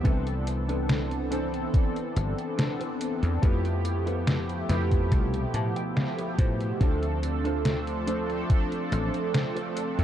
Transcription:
0.03 1.66 C2 loud
0.03 1.26 E3 medium
0.03 1.26 B3 medium
0.03 1.27 C4 medium
0.03 0.27 D4 loud
0.03 1.27 D4 medium
0.03 0.27 E4 loud
0.03 0.27 A4 loud
0.03 1.27 A4 medium
0.03 0.27 B4 loud
0.03 kick loud
0.03 closed hi-hat medium
0.27 closed hi-hat soft
0.46 muted clean electric guitar stroke soft
0.46 closed hi-hat medium
0.69 1.00 D4 medium
0.69 1.00 E4 medium
0.69 1.01 A4 medium
0.69 1.01 B4 medium
0.69 closed hi-hat soft
0.89 snare loud
0.89 closed hi-hat medium
1.11 closed hi-hat soft
1.31 1.69 E3 medium
1.31 1.69 C4 medium
1.31 1.96 D4 medium
1.31 1.69 D4 medium
1.31 1.96 E4 medium
1.31 1.96 A4 medium
1.31 1.69 A4 loud
1.31 1.96 C5 loud
1.31 closed hi-hat medium
1.54 closed hi-hat soft
1.72 3.37 E3 medium
1.72 3.38 C4 medium
1.72 3.38 D4 medium
1.72 3.39 A4 loud
1.72 kick loud
1.72 closed hi-hat medium
1.96 closed hi-hat soft
2.16 2.33 G1 loud
2.16 closed hi-hat medium
2.38 closed hi-hat soft
2.58 muted clean electric guitar stroke medium
2.58 snare loud
2.58 closed hi-hat medium
2.80 muted clean electric guitar stroke loud
2.80 closed hi-hat soft
3.00 muted clean electric guitar stroke soft
3.00 closed hi-hat loud
3.23 3.38 E2 medium
3.23 closed hi-hat soft
3.41 4.62 F2 medium
3.41 4.64 F3 medium
3.41 4.64 A3 medium
3.41 4.65 B3 medium
3.41 3.65 E4 loud
3.41 4.65 E4 medium
3.41 3.65 G4 loud
3.41 4.65 G4 loud
3.41 3.65 A4 loud
3.41 3.65 B4 loud
3.41 kick loud
3.41 closed hi-hat medium
3.65 closed hi-hat soft
3.84 muted clean electric guitar stroke soft
3.84 closed hi-hat medium
4.06 4.38 E4 medium
4.06 4.38 G4 medium
4.06 4.38 A4 medium
4.06 4.39 B4 medium
4.06 closed hi-hat soft
4.27 snare loud
4.27 closed hi-hat medium
4.49 closed hi-hat soft
4.69 5.11 F2 loud
4.69 5.07 F3 medium
4.69 5.07 A3 medium
4.69 5.07 B3 medium
4.69 5.34 E4 medium
4.69 5.07 E4 medium
4.69 5.34 G4 medium
4.69 5.07 G4 loud
4.69 5.34 A4 medium
4.69 5.34 B4 loud
4.69 snare medium
4.69 closed hi-hat medium
4.92 kick medium
4.92 closed hi-hat soft
5.10 5.44 C2 medium
5.10 6.76 B2 medium
5.10 6.75 F3 medium
5.10 6.76 A3 medium
5.10 6.77 G4 loud
5.10 kick loud
5.10 closed hi-hat medium
5.34 closed hi-hat soft
5.54 5.71 A2 medium
5.54 5.75 A5 medium
5.54 closed hi-hat medium
5.76 5.95 G5 medium
5.76 closed hi-hat soft
5.96 6.36 F5 medium
5.96 muted clean electric guitar stroke medium
5.96 snare loud
5.96 closed hi-hat medium
6.18 muted clean electric guitar stroke loud
6.18 closed hi-hat soft
6.38 6.71 A2 medium
6.38 6.78 C5 medium
6.38 muted clean electric guitar stroke soft
6.38 kick loud
6.38 closed hi-hat medium
6.61 closed hi-hat soft
6.79 8.42 D2 medium
6.79 8.02 F3 medium
6.79 8.02 A3 medium
6.79 8.03 C4 medium
6.79 7.03 D4 loud
6.79 8.03 D4 medium
6.79 7.03 F4 loud
6.79 10.04 A4 medium
6.79 7.03 A4 loud
6.79 8.03 A4 loud
6.79 7.03 C5 loud
6.79 10.04 C6 medium
6.79 10.04 D6 medium
6.79 kick loud
6.79 closed hi-hat medium
7.03 closed hi-hat soft
7.22 muted clean electric guitar stroke soft
7.22 closed hi-hat medium
7.44 7.76 D4 medium
7.44 7.76 F4 medium
7.44 7.77 A4 medium
7.44 7.77 C5 medium
7.44 closed hi-hat soft
7.65 snare loud
7.65 closed hi-hat medium
7.87 closed hi-hat soft
8.07 8.45 F3 medium
8.07 8.45 A3 medium
8.07 8.45 C4 medium
8.07 8.72 D4 medium
8.07 8.45 D4 medium
8.07 8.72 F4 medium
8.07 8.72 A4 medium
8.07 8.45 A4 loud
8.07 8.72 C5 loud
8.07 closed hi-hat medium
8.30 closed hi-hat soft
8.48 10.04 F3 medium
8.48 10.04 A3 medium
8.48 10.04 C4 medium
8.48 10.04 D4 medium
8.48 10.04 A4 loud
8.48 kick loud
8.48 closed hi-hat medium
8.72 closed hi-hat soft
8.92 9.09 A1 loud
8.92 closed hi-hat medium
9.14 closed hi-hat soft
9.34 muted clean electric guitar stroke medium
9.34 snare loud
9.34 closed hi-hat medium
9.56 muted clean electric guitar stroke loud
9.56 closed hi-hat soft
9.76 muted clean electric guitar stroke soft
9.76 closed hi-hat medium
9.99 10.04 F2 medium
9.99 closed hi-hat soft

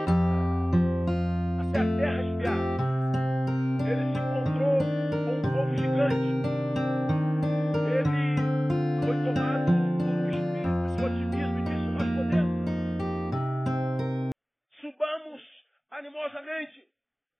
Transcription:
0.00 1.74 C4 medium
0.07 2.78 F2 medium
0.07 1.07 G4 medium
0.73 2.74 F3 medium
1.07 2.44 F4 medium
1.74 2.44 A3 medium
2.45 2.74 A3 soft
2.45 3.13 C4 medium
2.45 2.75 G4 medium
2.79 4.45 C3 medium
3.14 4.14 C4 medium
3.47 5.11 A#4 medium
3.79 4.79 D4 medium
4.15 5.77 C4 medium
4.46 7.08 D#3 medium
4.80 5.47 D4 medium
5.12 5.40 A#4 medium
5.44 7.07 C3 medium
5.78 6.75 C4 medium
6.10 7.73 A#4 medium
6.44 7.41 D4 medium
6.76 8.08 C4 medium
7.09 8.06 D#3 medium
7.43 8.03 D4 medium
7.74 8.02 A#4 medium
8.05 10.61 D3 medium
8.37 9.35 C4 medium
8.70 10.32 F4 medium
9.02 9.98 D4 medium
9.36 10.98 C4 medium
9.67 10.61 F3 medium
10.00 10.61 D4 medium
10.33 11.32 F4 medium
10.64 13.32 F2 medium
10.98 11.98 A#3 medium
11.32 12.98 G4 medium
11.66 12.66 D#4 medium
11.99 13.29 A#3 medium
12.32 13.28 F3 medium
12.67 14.32 D#4 medium
12.99 13.29 G4 soft
13.32 14.32 C3 medium
13.66 14.32 C4 medium
13.99 14.32 A#4 medium

